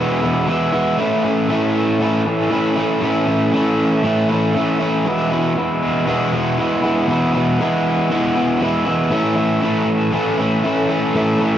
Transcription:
overdriven electric guitar
Already playing: E2 B2 E3 G#3
0.00 B3 E4
0.22 E3 G#3 B3 E4
0.47 E3 G#3 B3 E4
0.73 E3 G#3 B3 E4
0.98 A2 E3 A3 C#4 E4
1.24 A3 C#4 E4
1.49 E3 A3 C#4 E4
1.99 A2 E3 A3 C#4 E4
2.25 A3 C#4 E4
2.50 E3 A3 C#4 E4
2.76 A3 C#4 E4
3.01 A2 E3 A3 C#4 E4
3.27 A3 C#4 E4
3.53 E3 A3 C#4 E4
4.03 A2 E3 A3 C#4 E4
4.30 A3 C#4 E4
4.54 E3 A3 C#4 E4
4.80 A3 C#4 E4
5.05 E2 B2 E3 G#3 B3 E4
5.31 E3 G#3 B3 E4
5.56 E3 G#3 B3 E4
6.07 E2 B2 E3 G#3 B3 E4
6.32 E3 G#3 B3 E4
6.58 E3 G#3 B3 E4
6.82 E3 G#3 B3 E4
7.07 E2 B2 E3 G#3 B3 E4
7.33 E3 G#3 B3 E4
7.58 E3 G#3 B3 E4
8.09 E2 B2 E3 G#3 B3 E4
8.34 E3 G#3 B3 E4
8.60 E3 G#3 B3 E4
8.85 E3 G#3 B3 E4
9.10 A2 E3 A3 C#4 E4
9.36 A3 C#4 E4
9.61 E3 A3 C#4 E4
10.12 A2 E3 A3 C#4 E4
10.38 A3 C#4 E4
10.63 E3 A3 C#4 E4
10.89 A3 C#4 E4
11.15 A2 E3 A3 C#4 E4
11.40 A3 C#4 E4

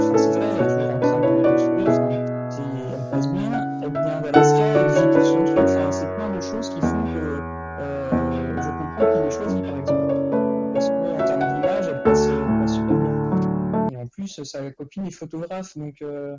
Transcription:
felt piano
Already playing: A2 D4 E4 A4 B4 C#5 E5
0.14 C#4 A4
0.59 B2 F#4 C#5
1.02 D4 B4
1.23 E4 C#5
1.44 F#4 D5
1.86 B2 G#4 E5
3.12 C#3
3.53 F#5
3.95 E5
4.34 D3 A4 F#5
4.75 F#4 D5
4.96 E4 C#5
5.15 D4 B4
5.56 F#2 F#4 C#5
6.82 E2
8.12 E2
8.57 F#5
9.00 A4 C#5 E5
9.45 F#2
9.88 C#3 D5
10.09 C#5
10.32 A3 B4
10.75 C#4 C#5
11.19 F#4 E5
11.41 F#5
11.63 C#5
12.05 D2 F#4 A4
12.47 A2
12.90 D3
13.32 F#3
13.73 A3

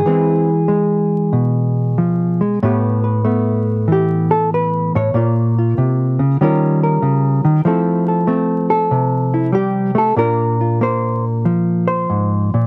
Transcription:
hollow-body jazz guitar
Already playing: G#4
0.06 E3 G#3 C4 E4
0.68 G#3
1.33 B2
1.98 F3
2.41 G#3
2.63 A2 A3 B3 G4 B4
3.04 B4
3.25 A3 B3
3.88 E3
3.92 G4
4.31 A4
4.54 B4
4.95 A2 C#5
5.14 A#2 A#3 F4
5.59 F4
5.78 C3
6.19 C#3
6.41 D#3 G3 C#4 F4 A#4
6.83 A#4
7.02 C#3
7.45 D#3
7.65 F3 A3 C4 E4 A4
8.08 A4
8.27 A3 C4
8.70 A4
8.91 C3
9.34 E4
9.52 G3 G4
9.95 A3 A4
10.16 A#2 A#3 D4 F4 A#4
10.61 F4
10.81 A#3 C5
11.45 F3
11.88 C5
12.10 G#2
12.54 A#2

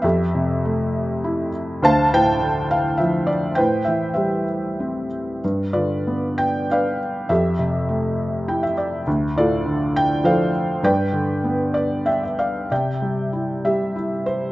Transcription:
felt piano
0.02 F2 G4 A4 E5
0.35 C3
0.65 A3
1.24 E4
1.82 D2 C5 F5 A5
2.13 A2 C5 G5
2.42 D3
2.71 F5
2.98 F3 E5
3.27 D5
3.55 A2 B4 C5 G5
3.85 E3 E5
4.14 G3 G4 C5 E5
4.80 C4
5.44 G2
5.73 D3 F4 B4 D5
6.07 B3
6.38 G5
6.70 D4 B4 D5 F5
7.29 F2 G4 A4 E5
7.59 C3
7.89 A3
8.48 E4 G5
8.63 E5
8.78 D5
9.07 D2
9.36 A2 F4 A4 D5
9.66 D3
9.96 G5
10.24 F3 A4 C5 F5
10.83 G2 B4 D5 G5
11.13 D3
11.44 B3
11.74 D5
12.06 D4 E5 G5
12.23 E5
12.39 D5 F5
12.71 C3 D5 E5 G5
13.02 G3
13.33 E4
13.65 G3 G4 E5
13.96 E4
14.26 C5

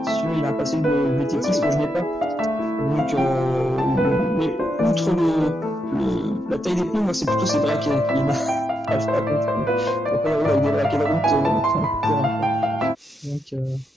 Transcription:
grand piano
Already playing: C4
0.07 A3 E5
0.26 E4
0.46 A4
0.65 C4
0.84 B3 B4
1.04 E4
1.24 G#4
1.44 D4 D5
1.62 B3 E5
1.82 E4
2.02 G#4
2.21 D4 F5
2.39 A3 E5
2.59 E4
2.79 A4
2.98 C4 F5
3.17 F3 G5
3.37 F4
3.57 A4
3.78 C4 A5
3.97 B3 B4
4.05 A4
4.11 B4
4.19 F4
4.39 A4
4.59 D4 C5
4.79 E3 D5
5.00 E4
5.20 G#4
5.41 B3 B4
5.62 A3 A4
5.83 E4
6.05 A4
6.25 C4
6.46 A3
6.67 E4
6.88 A4
7.08 C4
7.27 A2 C5
7.49 D5
7.69 E5
7.90 D5
8.09 C4 E4 E5
8.29 F5
8.48 G5
8.69 F5
8.88 A2 E5
9.08 C5
9.27 D5
9.48 C5
9.67 B3 F4 B4
9.87 C5
10.05 D5
10.26 E5
10.45 G#2 D5
10.66 E5
10.85 F5
11.05 E5
11.24 B3 E4 G#5
11.45 A5
11.64 C6
11.84 B5
12.03 A2 A5
12.24 F5
12.42 G5
12.63 F5
12.81 C4 E4 E5

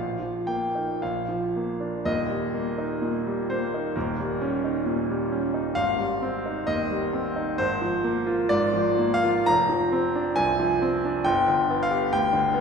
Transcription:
grand piano
Already playing: A#1 F4 F5
0.20 F3
0.47 A#3 G5
0.75 D#4
1.02 A#1 F5
1.29 F3
1.56 A#3
1.80 D4
2.05 D#1 D#2 D#5
2.30 G3
2.54 A#3
2.78 D#4
3.02 A#2
3.27 G3
3.50 A#3 C5
3.74 D#4
3.96 D#1 D#2 A#4
4.20 G3
4.42 C#4
4.64 D#4
4.86 A#2
5.10 G3
5.32 C#4
5.54 D#4
5.75 G#1 F5
5.99 G3
6.22 C4
6.46 D#4
6.67 D#2 D#5
6.91 G3
7.13 C4
7.36 D#4
7.58 G#1 C5
7.82 F3
8.04 A#3
8.27 F4
8.49 G#2 D5
8.74 F3
8.98 A#3
9.14 F5
9.24 F4
9.46 F1 A#5
9.69 F3
9.92 C4
10.15 D4
10.36 C2 G#5
10.60 F3
10.82 C4
11.05 D4
11.25 G1 G5
11.48 D3
11.70 B3
11.83 F5
11.91 G4
12.13 D2 G5
12.33 D3
12.54 B3

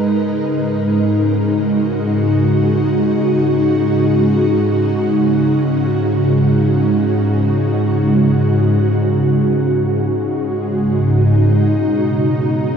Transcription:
ambient pad
Already playing: G#2 C#3 G#3 D#4 A#4 B4
0.79 F#4
9.64 G#3
10.11 D#4
11.48 B2
11.90 C#4
12.23 F#3

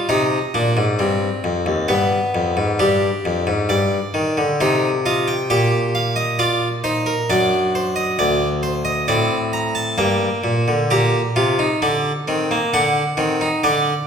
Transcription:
harpsichord
0.09 C3 D#4 D#5
0.54 A#2 D4
0.77 G#2
0.99 G2 C4
1.44 F2
1.66 D#2
1.88 G2 B3 B4
2.35 F2
2.57 G#2
2.79 G2 D4 G4
3.25 F2
3.47 G#2
3.69 G2 D5
4.14 D#3
4.37 D3
4.61 C3 D#4 C5
5.06 F4 D#5
5.28 G5
5.50 A#2 G4 G5
5.95 F5
6.16 D#5
6.39 F4 D5
6.84 D#4 C5
7.06 A#4
7.30 F#2 D4 D5
7.75 C5
7.96 D#5
8.19 D2 D5
8.63 C5
8.85 D#5
9.08 A2 C4 D5
9.53 A#5
9.75 A5
9.98 G2 A#3 G5
10.44 A#2
10.68 D3
10.91 A#2 G4 A#5
11.36 C3 F4
11.59 D#4
11.82 D3 D4
12.28 D#3 C4
12.51 A#3
12.74 D3 D4 F#5
13.17 D#3 C4
13.41 D#4
13.64 D3 D4 D5

